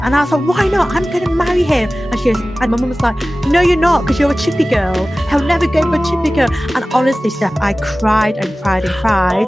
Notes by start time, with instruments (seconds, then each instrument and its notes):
Already playing: 808-style bass B1, ambient pad B2 B3 C#4 F#4, synth keys D3 C#4 B4, grand piano B5
0.17 grand piano C#6
0.55 synth keys C#3 A3
0.60 808-style bass F#1, string section C#2 A2 G#3, ambient pad C#3 F#3 G#4, synth keys F#4, pan flute E5, grand piano E6, kick, closed hi-hat
0.65 synth keys G#4
0.82 grand piano D6, closed hi-hat
0.90 closed hi-hat
0.97 closed hi-hat
1.04 closed hi-hat
1.26 808-style bass F#1, grand piano D6, kick
1.47 snare, closed hi-hat
1.58 808-style bass F#2
1.69 808-style bass F#1, pan flute D5, grand piano C#6, kick
1.91 closed hi-hat
2.13 grand piano C#6, closed hi-hat
2.34 string section C#2 A2 G#3, grand piano E6, closed hi-hat
2.56 grand piano D6, closed hi-hat
2.78 closed hi-hat
3.00 808-style bass F#1, grand piano C#6, kick, closed hi-hat
3.21 snare, closed hi-hat
3.43 808-style bass F#1, pan flute C#5, grand piano B5, kick, closed hi-hat
3.50 closed hi-hat
3.58 closed hi-hat
3.65 808-style bass F#1, grand piano C#6, kick, closed hi-hat
3.87 open hi-hat
4.03 synth keys D3 A3
4.08 string section D2 A2 F#3, 808-style bass D2, ambient pad D3 F#4 A4, synth keys F#4, pan flute E5, grand piano E6, kick, closed hi-hat
4.13 synth keys A4
4.30 grand piano D6, closed hi-hat
4.37 808-style bass A2, closed hi-hat
4.45 closed hi-hat
4.52 closed hi-hat
4.74 808-style bass D2, grand piano D6, kick
4.95 snare, closed hi-hat
5.06 808-style bass F#2
5.17 808-style bass D2, pan flute D5, grand piano C#6, kick
5.38 closed hi-hat
5.61 grand piano C#6, closed hi-hat
5.82 string section D2 A2 F#3, grand piano E6, closed hi-hat
6.04 grand piano D6, closed hi-hat
6.26 closed hi-hat
6.47 808-style bass D2, grand piano D6, kick, closed hi-hat
6.69 snare, closed hi-hat
6.91 pan flute C#5, grand piano B5, closed hi-hat
7.12 grand piano C#6, closed hi-hat
7.35 open hi-hat
7.51 synth keys D3
7.56 808-style bass B1, ambient pad B2 B3 F#4, synth keys C#3, grand piano E5, closed hi-hat
7.61 synth keys B4
7.78 grand piano D5, closed hi-hat
8.00 closed hi-hat
8.21 grand piano D5, closed hi-hat
8.43 snare, closed hi-hat
8.65 808-style bass B1, grand piano C#5, closed hi-hat
8.86 808-style bass B1, closed hi-hat
9.08 808-style bass B1, grand piano C#5, closed hi-hat
9.30 grand piano E5, closed hi-hat